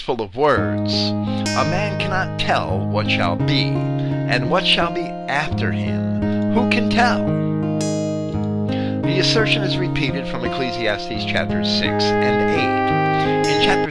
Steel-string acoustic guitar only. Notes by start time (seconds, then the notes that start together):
0.57 G#2 D#4
0.93 G#4
1.27 C4
1.46 D#4
1.63 D#3
1.99 G#4
2.69 G#2
3.06 C4
3.40 C#3 D#4
3.75 F4
4.11 D#4
4.45 F3
4.82 F4
5.51 G#2
5.87 G#3
6.22 G#2 D#4
6.57 G#4
6.93 D#4
7.27 D#3
7.63 F4
7.81 G#4
8.34 G#2
8.69 C4
9.03 C#3 D#4
9.39 F4
9.75 D#4
10.09 F3
10.45 F4
11.14 G#2
11.50 G#3
11.84 G#2 D#4
12.56 C4
12.90 D#3
13.25 C4
13.44 D#4
13.62 C4